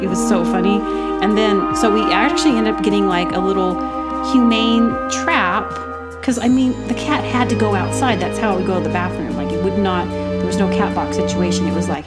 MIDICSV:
0, 0, Header, 1, 8, 480
1, 0, Start_track
1, 0, Tempo, 774194
1, 25, Time_signature, 4, 2, 24, 8
1, 1465, Tempo, 797872
1, 3865, Tempo, 737101
1, 7506, End_track
2, 0, Start_track
2, 0, Title_t, "Flute section"
2, 0, Program_c, 0, 73
2, 39, Note_on_c, 0, 79, 50
2, 3672, Note_off_c, 0, 79, 0
2, 7506, End_track
3, 0, Start_track
3, 0, Title_t, "Cor anglais"
3, 0, Program_c, 1, 69
3, 34, Note_on_c, 1, 75, 49
3, 3646, Note_off_c, 1, 75, 0
3, 7506, End_track
4, 0, Start_track
4, 0, Title_t, "Violin section"
4, 0, Program_c, 2, 48
4, 3865, Note_on_c, 2, 70, 41
4, 3866, Note_on_c, 2, 75, 43
4, 5767, Note_off_c, 2, 70, 0
4, 5768, Note_off_c, 2, 75, 0
4, 5791, Note_on_c, 2, 69, 47
4, 5794, Note_on_c, 2, 74, 44
4, 7506, Note_off_c, 2, 69, 0
4, 7506, Note_off_c, 2, 74, 0
4, 7506, End_track
5, 0, Start_track
5, 0, Title_t, "Clarinet"
5, 0, Program_c, 3, 71
5, 31, Note_on_c, 3, 63, 51
5, 2358, Note_off_c, 3, 63, 0
5, 2427, Note_on_c, 3, 63, 40
5, 2915, Note_on_c, 3, 72, 49
5, 2924, Note_off_c, 3, 63, 0
5, 3394, Note_on_c, 3, 70, 39
5, 3403, Note_off_c, 3, 72, 0
5, 3865, Note_off_c, 3, 70, 0
5, 7506, End_track
6, 0, Start_track
6, 0, Title_t, "Viola section"
6, 0, Program_c, 4, 48
6, 34, Note_on_c, 4, 58, 61
6, 517, Note_off_c, 4, 58, 0
6, 521, Note_on_c, 4, 67, 60
6, 980, Note_off_c, 4, 67, 0
6, 990, Note_on_c, 4, 65, 60
6, 1705, Note_off_c, 4, 65, 0
6, 1705, Note_on_c, 4, 63, 44
6, 1938, Note_on_c, 4, 60, 48
6, 1939, Note_off_c, 4, 63, 0
6, 3631, Note_off_c, 4, 60, 0
6, 3869, Note_on_c, 4, 60, 40
6, 3870, Note_on_c, 4, 68, 39
6, 5769, Note_off_c, 4, 60, 0
6, 5770, Note_off_c, 4, 68, 0
6, 5797, Note_on_c, 4, 62, 41
6, 5798, Note_on_c, 4, 69, 42
6, 7506, Note_off_c, 4, 62, 0
6, 7506, Note_off_c, 4, 69, 0
6, 7506, End_track
7, 0, Start_track
7, 0, Title_t, "Cello section"
7, 0, Program_c, 5, 48
7, 3867, Note_on_c, 5, 44, 43
7, 5768, Note_off_c, 5, 44, 0
7, 5794, Note_on_c, 5, 42, 44
7, 7506, Note_off_c, 5, 42, 0
7, 7506, End_track
8, 0, Start_track
8, 0, Title_t, "Drums"
8, 3868, Note_on_c, 9, 81, 29
8, 3933, Note_off_c, 9, 81, 0
8, 7506, End_track
0, 0, End_of_file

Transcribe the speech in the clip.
it was so funny. And then so we actually ended up getting like a little humane trap because I mean the cat had to go outside. That's how it would go to the bathroom. Like it would not. There was no cat box situation. It was like